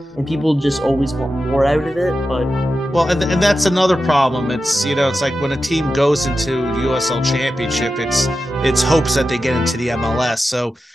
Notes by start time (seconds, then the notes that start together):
0.12 D2 D3
0.57 C2 C3 G4
0.80 B1 B2
1.04 D4
1.27 E4
1.73 F#4
1.96 C2 C3 G4
2.43 A4
2.66 G4
2.87 D2 D3 F#4
3.11 E4
3.58 D4
3.81 E2 E3 F#4
4.26 D2 D3 G4
4.50 A4
4.72 G2 G3 B4
4.96 F#2 F#3
5.20 E2 E3
5.43 D2 D3
5.66 C2 C3 G4
6.12 A1 A2 F4 C5
6.36 E4
6.59 B1 B2 G4
6.83 A4
7.06 C2 C3
7.30 B4
7.53 D2 D3 F4 C5
8.00 C2 C3 D5
8.23 C5
8.46 B1 B2 G4 B4
8.69 A4
9.15 G4
9.39 E2 E3 A4 B4
9.86 D2 D3 G4 C5
10.10 D5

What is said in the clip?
and people just always want more out of it but well and, and that's another problem. It's you know it's like when a team goes into usl championship it's it's hopes that they get into the mls so